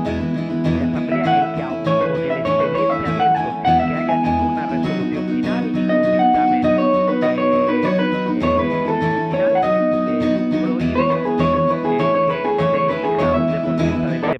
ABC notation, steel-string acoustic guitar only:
X:1
M:4/4
L:1/8
Q:1/4=201
K:E
V:1 name="Steel-string acoustic guitar"
[E,,B,,E,G,B,E] [E,G,B,E] [E,G,B,E] [E,G,B,E] [E,,B,,E,G,B,E] [E,G,B,E] [E,G,B,E] [E,G,B,E] | [A,,E,A,CE] [A,CE] [E,A,CE] [A,CE] [A,,E,A,CE] [A,CE] [E,A,CE] [A,CE] | [A,,E,A,CE] [A,CE] [E,A,CE] [A,CE] [A,,E,A,CE] [CE] [E,A,CE] [A,CE] | [E,,B,,E,G,B,E] [E,G,B,E] [E,G,B,E] [E,G,B,E] [E,,B,,E,G,B,E] [E,G,B,E] [E,G,B,E] [E,G,B,E] |
[B,,F,B,DF] [B,DF] [F,B,DF] [B,DF] [B,,F,B,DF] [B,DF] [F,B,DF] [B,DF] | [B,,F,B,DF] [B,DF] [F,B,DF] [B,DF] [B,,F,B,DF] [B,DF] [F,B,DF] [B,DF] | [B,,F,B,DF] [B,DF] [F,B,DF] [B,DF] [B,,F,B,DF] [B,DF] [F,B,DF] [B,DF] | [E,,B,,E,G,B,E] [E,G,B,E] [E,G,B,E] [E,G,B,E] [A,,E,A,CE] [A,CE] [E,A,CE] [A,CE] |
[B,,F,B,DF] [B,DF] [F,B,DF] [B,DF] [B,,F,B,DF] [B,DF] [F,B,DF] [B,DF] | [E,,B,,E,G,B,E] [E,G,B,E] [E,G,B,E] [E,G,B,E] [E,,B,,E,G,B,E] [E,G,B,E] [E,G,B,E] [E,G,B,E] | [A,,E,A,CE] [A,CE] [E,A,CE] [A,CE] [A,,E,A,CE] [A,CE] [E,A,CE] [A,CE] | [E,,B,,E,G,B,E] [E,G,B,E] [E,G,B,E] [E,G,B,E] [E,,B,,E,G,B,E] [E,G,B,E] [E,G,B,E] [E,G,B,E] |]